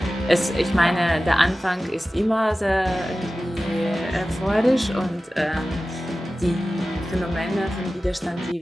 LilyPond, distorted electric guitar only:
\new Staff \with { instrumentName = "Distorted electric guitar" } { \clef bass \time 4/4 \key e \minor \tempo 4 = 168 <c g c'>4. <c g c'>8 <e, b, e>4. <e, b, e>8 | r1 | <e, b, e>4. <e, b,>8 <g, d g>4 <b, fis b>8 <e, b, e>8~ | <e, b, e>8 <a, e a>4 <g, d g>8 r4. <b, fis b>8 |
<e, b, e>4. <e, b,>8 <g, d g>4 <b, fis b>8 <e, b, e>8~ | <e, b, e>8 <a, e a>4 <g, d g>8 r4. <b, fis b>8 | }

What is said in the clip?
Es, ich meine, ja. der Anfang ist immer sehr irgendwie euphorisch, und ähm, die Phänomene von Widerstand, die